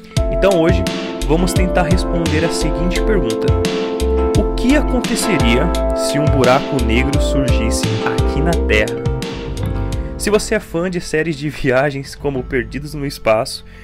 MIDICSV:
0, 0, Header, 1, 5, 480
1, 0, Start_track
1, 0, Key_signature, -1, "major"
1, 0, Tempo, 697674
1, 113, Time_signature, 4, 2, 24, 8
1, 8853, End_track
2, 0, Start_track
2, 0, Title_t, "Soft synth lead"
2, 0, Program_c, 0, 80
2, 117, Note_on_c, 0, 76, 115
2, 807, Note_off_c, 0, 76, 0
2, 1075, Note_on_c, 0, 74, 99
2, 1314, Note_on_c, 0, 72, 98
2, 1325, Note_off_c, 0, 74, 0
2, 1557, Note_on_c, 0, 69, 89
2, 1567, Note_off_c, 0, 72, 0
2, 1800, Note_on_c, 0, 72, 94
2, 1810, Note_off_c, 0, 69, 0
2, 2032, Note_off_c, 0, 72, 0
2, 2036, Note_on_c, 0, 69, 101
2, 2727, Note_off_c, 0, 69, 0
2, 2759, Note_on_c, 0, 69, 81
2, 3448, Note_off_c, 0, 69, 0
2, 3952, Note_on_c, 0, 76, 115
2, 4645, Note_off_c, 0, 76, 0
2, 4911, Note_on_c, 0, 74, 108
2, 5154, Note_on_c, 0, 72, 99
2, 5165, Note_off_c, 0, 74, 0
2, 5394, Note_on_c, 0, 69, 94
2, 5404, Note_off_c, 0, 72, 0
2, 5633, Note_on_c, 0, 67, 88
2, 5643, Note_off_c, 0, 69, 0
2, 5878, Note_on_c, 0, 70, 108
2, 5888, Note_off_c, 0, 67, 0
2, 6606, Note_on_c, 0, 72, 86
2, 6616, Note_off_c, 0, 70, 0
2, 7319, Note_off_c, 0, 72, 0
2, 8853, End_track
3, 0, Start_track
3, 0, Title_t, "Tine electric piano"
3, 0, Program_c, 1, 4
3, 113, Note_on_c, 1, 60, 61
3, 117, Note_on_c, 1, 64, 55
3, 118, Note_on_c, 1, 65, 56
3, 121, Note_on_c, 1, 69, 73
3, 259, Control_c, 1, 64, 127
3, 388, Note_off_c, 1, 60, 0
3, 390, Note_off_c, 1, 64, 0
3, 390, Note_off_c, 1, 65, 0
3, 392, Note_off_c, 1, 69, 0
3, 473, Note_on_c, 1, 60, 64
3, 476, Note_on_c, 1, 64, 56
3, 477, Note_on_c, 1, 65, 59
3, 479, Note_on_c, 1, 69, 71
3, 839, Note_off_c, 1, 60, 0
3, 841, Note_off_c, 1, 64, 0
3, 842, Note_off_c, 1, 65, 0
3, 842, Note_off_c, 1, 69, 0
3, 949, Note_on_c, 1, 60, 63
3, 951, Note_on_c, 1, 64, 60
3, 955, Note_on_c, 1, 65, 58
3, 958, Note_on_c, 1, 69, 65
3, 1226, Note_off_c, 1, 60, 0
3, 1227, Note_off_c, 1, 64, 0
3, 1229, Note_off_c, 1, 65, 0
3, 1230, Note_off_c, 1, 69, 0
3, 1311, Note_on_c, 1, 60, 67
3, 1316, Note_on_c, 1, 64, 62
3, 1318, Note_on_c, 1, 65, 61
3, 1320, Note_on_c, 1, 69, 73
3, 1587, Note_off_c, 1, 60, 0
3, 1589, Note_off_c, 1, 64, 0
3, 1590, Note_off_c, 1, 65, 0
3, 1591, Note_off_c, 1, 69, 0
3, 1677, Note_on_c, 1, 60, 70
3, 1679, Note_on_c, 1, 64, 67
3, 1681, Note_on_c, 1, 65, 67
3, 1684, Note_on_c, 1, 69, 75
3, 1950, Note_off_c, 1, 60, 0
3, 1951, Note_off_c, 1, 64, 0
3, 1952, Note_off_c, 1, 65, 0
3, 1953, Note_off_c, 1, 69, 0
3, 2035, Note_on_c, 1, 60, 61
3, 2037, Note_on_c, 1, 64, 59
3, 2041, Note_on_c, 1, 65, 59
3, 2042, Note_on_c, 1, 72, 72
3, 2309, Note_off_c, 1, 60, 0
3, 2310, Note_off_c, 1, 64, 0
3, 2312, Note_off_c, 1, 65, 0
3, 2313, Note_off_c, 1, 72, 0
3, 2395, Note_on_c, 1, 60, 62
3, 2397, Note_on_c, 1, 64, 58
3, 2400, Note_on_c, 1, 65, 64
3, 2403, Note_on_c, 1, 69, 75
3, 2760, Note_off_c, 1, 60, 0
3, 2762, Note_off_c, 1, 64, 0
3, 2763, Note_off_c, 1, 65, 0
3, 2764, Note_off_c, 1, 69, 0
3, 2870, Note_on_c, 1, 60, 64
3, 2875, Note_on_c, 1, 64, 62
3, 2877, Note_on_c, 1, 65, 60
3, 2880, Note_on_c, 1, 69, 72
3, 3146, Note_off_c, 1, 60, 0
3, 3149, Note_off_c, 1, 64, 0
3, 3150, Note_off_c, 1, 65, 0
3, 3151, Note_off_c, 1, 69, 0
3, 3229, Note_on_c, 1, 60, 68
3, 3231, Note_on_c, 1, 64, 61
3, 3234, Note_on_c, 1, 65, 64
3, 3236, Note_on_c, 1, 69, 78
3, 3506, Note_off_c, 1, 60, 0
3, 3507, Note_off_c, 1, 64, 0
3, 3508, Note_off_c, 1, 65, 0
3, 3509, Note_off_c, 1, 69, 0
3, 3592, Note_on_c, 1, 60, 89
3, 3594, Note_on_c, 1, 64, 82
3, 3599, Note_on_c, 1, 65, 80
3, 3601, Note_on_c, 1, 69, 100
3, 3704, Note_off_c, 1, 60, 0
3, 3706, Note_off_c, 1, 64, 0
3, 3712, Note_on_c, 1, 60, 89
3, 3713, Note_off_c, 1, 69, 0
3, 3714, Note_on_c, 1, 64, 80
3, 3716, Note_off_c, 1, 65, 0
3, 3718, Note_on_c, 1, 67, 76
3, 3721, Control_c, 1, 64, 0
3, 3721, Note_on_c, 1, 69, 93
3, 3832, Control_c, 1, 64, 127
3, 4192, Note_off_c, 1, 60, 0
3, 4193, Note_off_c, 1, 64, 0
3, 4195, Note_off_c, 1, 67, 0
3, 4197, Note_off_c, 1, 69, 0
3, 4311, Note_on_c, 1, 60, 68
3, 4316, Note_on_c, 1, 64, 59
3, 4319, Note_on_c, 1, 67, 63
3, 4321, Note_on_c, 1, 69, 73
3, 4679, Note_off_c, 1, 60, 0
3, 4681, Note_off_c, 1, 64, 0
3, 4682, Note_off_c, 1, 67, 0
3, 4683, Note_off_c, 1, 69, 0
3, 4788, Note_on_c, 1, 60, 65
3, 4791, Note_on_c, 1, 64, 59
3, 4796, Note_on_c, 1, 67, 58
3, 4797, Note_on_c, 1, 72, 69
3, 5065, Note_off_c, 1, 60, 0
3, 5067, Note_off_c, 1, 64, 0
3, 5069, Note_off_c, 1, 67, 0
3, 5070, Note_off_c, 1, 72, 0
3, 5148, Note_on_c, 1, 60, 69
3, 5150, Note_on_c, 1, 64, 62
3, 5155, Note_on_c, 1, 67, 62
3, 5157, Note_on_c, 1, 69, 71
3, 5425, Note_off_c, 1, 60, 0
3, 5426, Note_off_c, 1, 64, 0
3, 5429, Note_off_c, 1, 67, 0
3, 5430, Note_off_c, 1, 69, 0
3, 5507, Note_on_c, 1, 60, 73
3, 5510, Note_on_c, 1, 64, 66
3, 5513, Note_on_c, 1, 67, 63
3, 5516, Note_on_c, 1, 69, 82
3, 5620, Note_off_c, 1, 60, 0
3, 5625, Note_off_c, 1, 67, 0
3, 5628, Note_on_c, 1, 60, 69
3, 5631, Note_off_c, 1, 64, 0
3, 5633, Note_on_c, 1, 62, 50
3, 5633, Note_on_c, 1, 67, 64
3, 5634, Note_off_c, 1, 69, 0
3, 5639, Note_on_c, 1, 70, 79
3, 5641, Control_c, 1, 64, 0
3, 5675, Note_on_c, 1, 64, 66
3, 5677, Note_off_c, 1, 62, 0
3, 5743, Control_c, 1, 64, 127
3, 6111, Note_off_c, 1, 60, 0
3, 6113, Note_off_c, 1, 67, 0
3, 6116, Note_off_c, 1, 70, 0
3, 6134, Note_off_c, 1, 64, 0
3, 6226, Note_on_c, 1, 60, 65
3, 6228, Note_on_c, 1, 64, 59
3, 6231, Note_on_c, 1, 67, 62
3, 6234, Note_on_c, 1, 70, 72
3, 6596, Note_off_c, 1, 60, 0
3, 6597, Note_off_c, 1, 64, 0
3, 6598, Note_off_c, 1, 67, 0
3, 6600, Note_off_c, 1, 70, 0
3, 6705, Note_on_c, 1, 60, 65
3, 6708, Note_on_c, 1, 64, 60
3, 6711, Note_on_c, 1, 67, 59
3, 6712, Note_on_c, 1, 70, 72
3, 6984, Note_off_c, 1, 60, 0
3, 6985, Note_off_c, 1, 64, 0
3, 6987, Note_off_c, 1, 67, 0
3, 6987, Note_off_c, 1, 70, 0
3, 7063, Note_on_c, 1, 60, 68
3, 7064, Note_on_c, 1, 64, 60
3, 7068, Note_on_c, 1, 67, 61
3, 7072, Note_on_c, 1, 70, 72
3, 7343, Note_off_c, 1, 60, 0
3, 7344, Note_off_c, 1, 64, 0
3, 7345, Note_off_c, 1, 67, 0
3, 7347, Note_off_c, 1, 70, 0
3, 7424, Note_on_c, 1, 60, 80
3, 7425, Note_on_c, 1, 64, 79
3, 7429, Note_on_c, 1, 67, 76
3, 7431, Note_on_c, 1, 70, 93
3, 7703, Note_off_c, 1, 60, 0
3, 7704, Note_off_c, 1, 64, 0
3, 7706, Note_off_c, 1, 67, 0
3, 7707, Note_off_c, 1, 70, 0
3, 7803, Control_c, 1, 64, 0
3, 8853, End_track
4, 0, Start_track
4, 0, Title_t, "Analog synth bass"
4, 0, Program_c, 2, 38
4, 114, Note_on_c, 2, 29, 99
4, 294, Note_off_c, 2, 29, 0
4, 475, Note_on_c, 2, 41, 89
4, 564, Note_off_c, 2, 41, 0
4, 832, Note_on_c, 2, 29, 79
4, 1012, Note_off_c, 2, 29, 0
4, 1071, Note_on_c, 2, 31, 84
4, 1252, Note_off_c, 2, 31, 0
4, 1315, Note_on_c, 2, 29, 81
4, 1494, Note_off_c, 2, 29, 0
4, 1553, Note_on_c, 2, 41, 94
4, 1643, Note_off_c, 2, 41, 0
4, 1794, Note_on_c, 2, 29, 89
4, 1883, Note_off_c, 2, 29, 0
4, 1914, Note_on_c, 2, 28, 83
4, 2004, Note_off_c, 2, 28, 0
4, 2031, Note_on_c, 2, 29, 102
4, 2212, Note_off_c, 2, 29, 0
4, 2395, Note_on_c, 2, 41, 88
4, 2484, Note_off_c, 2, 41, 0
4, 2755, Note_on_c, 2, 36, 80
4, 2934, Note_off_c, 2, 36, 0
4, 2993, Note_on_c, 2, 29, 97
4, 3173, Note_off_c, 2, 29, 0
4, 3232, Note_on_c, 2, 31, 87
4, 3412, Note_off_c, 2, 31, 0
4, 3713, Note_on_c, 2, 33, 100
4, 4073, Note_off_c, 2, 33, 0
4, 4313, Note_on_c, 2, 45, 87
4, 4403, Note_off_c, 2, 45, 0
4, 4673, Note_on_c, 2, 36, 88
4, 4853, Note_off_c, 2, 36, 0
4, 4910, Note_on_c, 2, 33, 83
4, 5091, Note_off_c, 2, 33, 0
4, 5151, Note_on_c, 2, 36, 85
4, 5331, Note_off_c, 2, 36, 0
4, 5390, Note_on_c, 2, 45, 95
4, 5481, Note_off_c, 2, 45, 0
4, 5631, Note_on_c, 2, 36, 97
4, 5722, Note_off_c, 2, 36, 0
4, 5746, Note_on_c, 2, 35, 89
4, 5839, Note_off_c, 2, 35, 0
4, 5866, Note_on_c, 2, 36, 114
4, 6049, Note_off_c, 2, 36, 0
4, 6231, Note_on_c, 2, 48, 99
4, 6322, Note_off_c, 2, 48, 0
4, 6587, Note_on_c, 2, 43, 86
4, 6769, Note_off_c, 2, 43, 0
4, 6830, Note_on_c, 2, 36, 96
4, 7011, Note_off_c, 2, 36, 0
4, 7068, Note_on_c, 2, 31, 86
4, 7250, Note_off_c, 2, 31, 0
4, 7553, Note_on_c, 2, 35, 92
4, 7733, Note_off_c, 2, 35, 0
4, 8853, End_track
5, 0, Start_track
5, 0, Title_t, "Drums"
5, 114, Note_on_c, 9, 36, 92
5, 115, Note_on_c, 9, 42, 81
5, 183, Note_off_c, 9, 36, 0
5, 184, Note_off_c, 9, 42, 0
5, 353, Note_on_c, 9, 42, 69
5, 422, Note_off_c, 9, 42, 0
5, 475, Note_on_c, 9, 36, 87
5, 544, Note_off_c, 9, 36, 0
5, 596, Note_on_c, 9, 38, 96
5, 597, Note_on_c, 9, 42, 76
5, 665, Note_off_c, 9, 38, 0
5, 665, Note_off_c, 9, 42, 0
5, 836, Note_on_c, 9, 42, 70
5, 905, Note_off_c, 9, 42, 0
5, 1073, Note_on_c, 9, 36, 84
5, 1075, Note_on_c, 9, 42, 74
5, 1141, Note_off_c, 9, 36, 0
5, 1144, Note_off_c, 9, 42, 0
5, 1313, Note_on_c, 9, 42, 60
5, 1314, Note_on_c, 9, 36, 84
5, 1382, Note_off_c, 9, 42, 0
5, 1383, Note_off_c, 9, 36, 0
5, 1553, Note_on_c, 9, 38, 99
5, 1556, Note_on_c, 9, 42, 80
5, 1622, Note_off_c, 9, 38, 0
5, 1624, Note_off_c, 9, 42, 0
5, 1796, Note_on_c, 9, 42, 63
5, 1865, Note_off_c, 9, 42, 0
5, 2033, Note_on_c, 9, 42, 88
5, 2102, Note_off_c, 9, 42, 0
5, 2272, Note_on_c, 9, 42, 70
5, 2341, Note_off_c, 9, 42, 0
5, 2394, Note_on_c, 9, 36, 90
5, 2463, Note_off_c, 9, 36, 0
5, 2510, Note_on_c, 9, 38, 93
5, 2511, Note_on_c, 9, 42, 77
5, 2579, Note_off_c, 9, 38, 0
5, 2580, Note_off_c, 9, 42, 0
5, 2751, Note_on_c, 9, 42, 70
5, 2820, Note_off_c, 9, 42, 0
5, 2990, Note_on_c, 9, 42, 82
5, 2992, Note_on_c, 9, 36, 84
5, 3059, Note_off_c, 9, 42, 0
5, 3061, Note_off_c, 9, 36, 0
5, 3230, Note_on_c, 9, 42, 60
5, 3299, Note_off_c, 9, 42, 0
5, 3469, Note_on_c, 9, 38, 96
5, 3472, Note_on_c, 9, 42, 81
5, 3538, Note_off_c, 9, 38, 0
5, 3541, Note_off_c, 9, 42, 0
5, 3713, Note_on_c, 9, 36, 85
5, 3714, Note_on_c, 9, 42, 66
5, 3782, Note_off_c, 9, 36, 0
5, 3783, Note_off_c, 9, 42, 0
5, 3954, Note_on_c, 9, 42, 87
5, 4023, Note_off_c, 9, 42, 0
5, 4192, Note_on_c, 9, 42, 70
5, 4261, Note_off_c, 9, 42, 0
5, 4314, Note_on_c, 9, 36, 97
5, 4383, Note_off_c, 9, 36, 0
5, 4431, Note_on_c, 9, 38, 99
5, 4431, Note_on_c, 9, 42, 76
5, 4499, Note_off_c, 9, 38, 0
5, 4500, Note_off_c, 9, 42, 0
5, 4671, Note_on_c, 9, 42, 69
5, 4740, Note_off_c, 9, 42, 0
5, 4908, Note_on_c, 9, 42, 78
5, 4910, Note_on_c, 9, 36, 82
5, 4976, Note_off_c, 9, 42, 0
5, 4979, Note_off_c, 9, 36, 0
5, 5147, Note_on_c, 9, 42, 60
5, 5151, Note_on_c, 9, 36, 84
5, 5216, Note_off_c, 9, 42, 0
5, 5220, Note_off_c, 9, 36, 0
5, 5389, Note_on_c, 9, 38, 100
5, 5392, Note_on_c, 9, 42, 82
5, 5458, Note_off_c, 9, 38, 0
5, 5460, Note_off_c, 9, 42, 0
5, 5630, Note_on_c, 9, 36, 89
5, 5630, Note_on_c, 9, 42, 66
5, 5699, Note_off_c, 9, 36, 0
5, 5699, Note_off_c, 9, 42, 0
5, 5867, Note_on_c, 9, 42, 90
5, 5936, Note_off_c, 9, 42, 0
5, 6107, Note_on_c, 9, 42, 72
5, 6175, Note_off_c, 9, 42, 0
5, 6231, Note_on_c, 9, 36, 93
5, 6300, Note_off_c, 9, 36, 0
5, 6346, Note_on_c, 9, 38, 92
5, 6346, Note_on_c, 9, 42, 80
5, 6415, Note_off_c, 9, 38, 0
5, 6415, Note_off_c, 9, 42, 0
5, 6586, Note_on_c, 9, 42, 72
5, 6654, Note_off_c, 9, 42, 0
5, 6828, Note_on_c, 9, 42, 82
5, 6829, Note_on_c, 9, 36, 83
5, 6897, Note_off_c, 9, 42, 0
5, 6898, Note_off_c, 9, 36, 0
5, 7065, Note_on_c, 9, 42, 58
5, 7134, Note_off_c, 9, 42, 0
5, 7308, Note_on_c, 9, 38, 101
5, 7311, Note_on_c, 9, 42, 82
5, 7377, Note_off_c, 9, 38, 0
5, 7379, Note_off_c, 9, 42, 0
5, 7552, Note_on_c, 9, 36, 77
5, 7553, Note_on_c, 9, 42, 61
5, 7621, Note_off_c, 9, 36, 0
5, 7622, Note_off_c, 9, 42, 0
5, 8853, End_track
0, 0, End_of_file